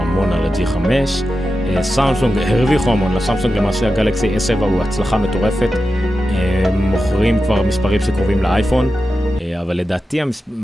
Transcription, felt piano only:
0.00 0.49 D#5 medium
0.84 1.79 C#5 loud
1.76 2.07 E5 medium
2.06 2.69 F#5 loud
2.67 3.30 G#5 loud
3.27 3.59 F#5 loud
3.58 3.90 D#5 medium
3.88 4.46 C#5 medium
5.72 6.67 B4 loud
6.65 6.97 E5 loud
6.95 7.59 D#5 loud
7.56 8.20 C#5 loud
8.17 8.75 B4 medium

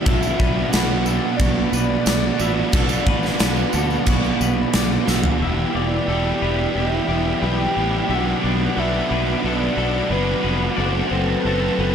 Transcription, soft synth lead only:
0.04 0.72 E5 loud
0.70 1.38 F#5 loud
1.37 4.73 D5 medium
5.75 6.79 D5 loud
6.78 7.46 E5 loud
7.45 8.16 G5 loud
8.15 8.81 F#5 loud
8.79 9.45 E5 loud
9.45 10.13 D5 loud
10.12 10.62 B4 medium
11.10 11.94 B4 medium

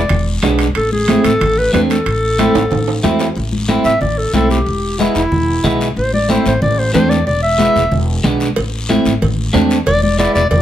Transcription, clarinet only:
0.00 0.39 D5 medium
0.77 0.91 A4 medium
0.92 1.26 G#4 medium
1.24 1.60 A4 loud
1.58 1.73 B4 medium
1.74 1.81 B4 medium
1.90 3.00 A4 medium
3.85 4.00 E5 medium
4.01 4.20 D5 medium
4.18 4.33 A4 medium
4.34 4.50 A4 medium
4.50 5.01 G4 medium
4.99 5.15 E4 medium
5.15 5.79 E4 medium
5.97 6.13 C5 medium
6.14 6.29 D5 medium
6.30 6.46 C5 medium
6.47 6.62 C5 medium
6.62 6.80 D5 medium
6.79 6.93 C5 medium
6.94 7.11 C5 loud
7.10 7.26 D5 medium
7.26 7.42 D5 medium
7.42 8.06 E5 medium
9.87 10.02 D5 loud
10.03 10.18 D5 medium
10.19 10.33 D5 medium
10.34 10.49 D5 loud
10.50 10.62 D5 medium

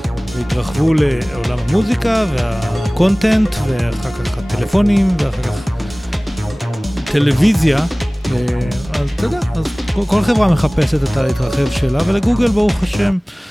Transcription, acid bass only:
0.04 0.19 A#2 loud
0.17 0.26 G#2 loud
0.51 0.58 G#3 medium
0.75 0.89 G#2 loud
0.88 0.91 F3 medium
0.98 1.13 A#2 loud
1.11 1.20 G#2 loud
1.45 1.52 G#3 medium
1.68 1.83 G#2 loud
1.81 1.85 F3 medium
1.92 2.06 A#2 loud
2.05 2.13 G#2 loud
2.39 2.46 G#3 medium
2.62 2.77 G#2 loud
2.75 2.79 F3 medium
2.86 3.00 A#2 loud
2.99 3.07 G#2 loud
3.32 3.40 G#3 medium
3.56 3.70 G#2 loud
3.69 3.72 F3 medium
3.79 3.94 A#2 loud
3.92 4.01 G#2 loud
4.26 4.33 G#3 medium
4.50 4.64 G#2 loud
4.63 4.66 F3 medium
4.73 4.88 A#2 loud
4.86 4.95 G#2 loud
5.20 5.27 G#3 medium
5.43 5.58 G#2 loud
5.56 5.60 F3 medium
5.67 5.81 A#2 loud
5.80 5.88 G#2 loud
6.14 6.21 G#3 medium
6.37 6.52 G#2 loud
6.50 6.54 F3 medium
6.61 6.75 A#2 loud
6.74 6.82 G#2 loud
7.07 7.15 G#3 medium
7.31 7.45 G#2 loud
7.44 7.47 F3 medium
7.54 7.69 A#2 loud
7.67 7.76 G#2 loud
8.01 8.08 G#3 medium
8.25 8.39 G#2 loud
8.38 8.41 F3 medium
8.48 8.63 A#2 loud
8.61 8.70 G#2 loud
8.95 9.02 G#3 medium
9.18 9.33 G#2 loud
9.31 9.35 F3 medium
9.42 9.56 A#2 loud
9.55 9.63 G#2 loud
9.89 9.96 G#3 medium
10.12 10.27 G#2 loud
10.25 10.29 F3 medium
10.36 10.50 A#2 loud
10.49 10.57 G#2 loud
10.82 10.90 G#3 medium
11.06 11.20 G#2 loud
11.19 11.22 F3 medium
11.29 11.44 A#2 loud
11.42 11.51 G#2 loud
11.76 11.83 G#3 medium
12.00 12.14 G#2 loud
12.13 12.16 F3 medium
12.23 12.38 A#2 loud
12.36 12.45 G#2 loud
12.70 12.77 G#3 medium
12.93 13.08 G#2 loud
13.06 13.10 F3 medium

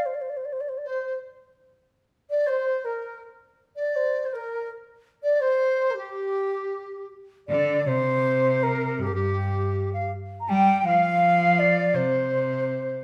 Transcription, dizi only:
0.85 1.14 C5 medium
2.31 2.48 D5 medium
2.47 2.87 C5 medium
2.86 3.22 A#4 medium
3.76 4.27 D5 medium
4.25 4.35 C5 medium
4.33 4.69 A#4 medium
5.23 5.44 D5 medium
5.42 5.97 C5 medium
5.98 7.08 G4 medium
7.51 7.85 D5 medium
7.89 8.66 C5 medium
8.64 9.04 A#4 medium
9.03 9.14 G4 medium
9.15 9.90 G4 medium
9.93 10.11 F5 medium
10.51 10.88 G5 medium
10.86 11.40 F5 medium
11.40 11.57 F5 medium
11.58 11.96 D5 medium
11.94 13.04 C5 medium

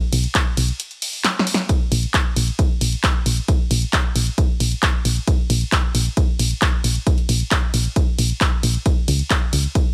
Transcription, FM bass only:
0.13 0.27 B1 loud
0.57 0.71 B1 medium
1.92 2.06 A#1 loud
2.36 2.50 A#1 loud
2.81 2.95 A#1 medium
3.26 3.40 A#1 medium
3.71 3.85 A#1 loud
4.16 4.29 A#1 medium
4.60 4.74 A#1 medium
5.05 5.19 A#1 medium
5.50 5.64 A#1 loud
5.95 6.09 A#1 medium
6.39 6.53 A#1 medium
6.84 6.98 A#1 medium
7.29 7.43 A#1 loud
7.74 7.88 A#1 medium
8.19 8.32 A#1 loud
8.63 8.77 A#1 loud
9.08 9.22 C#2 loud
9.53 9.67 C#2 medium

